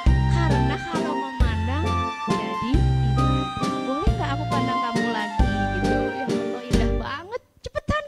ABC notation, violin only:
X:1
M:3/4
L:1/8
Q:"Swing" 1/4=135
K:Gm
V:1 name="Violin"
g4 b2 | a6 | g6 | f6 |
d2 c B d2 | d z4 z |]